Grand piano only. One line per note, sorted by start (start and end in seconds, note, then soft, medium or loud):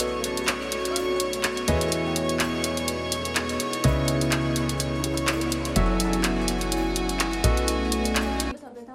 0.00 1.65 B3 medium
0.00 1.65 F#4 medium
0.00 1.65 A4 medium
0.00 1.65 B4 medium
0.00 1.65 D#5 medium
1.68 3.81 E3 medium
1.68 3.81 E4 medium
1.68 3.81 G#4 medium
1.68 3.81 B4 medium
1.68 3.81 D#5 medium
3.84 5.73 C#3 medium
3.84 5.73 E4 medium
3.84 5.73 B4 medium
3.84 5.73 C#5 medium
3.84 5.73 D#5 medium
5.76 7.41 F#3 medium
5.76 7.41 F#4 medium
5.76 7.41 A4 medium
5.76 7.41 C#5 medium
5.76 7.41 E5 medium
7.44 8.52 B3 medium
7.44 8.52 F#4 medium
7.44 8.52 A4 medium
7.44 8.52 B4 medium
7.44 8.52 D#5 medium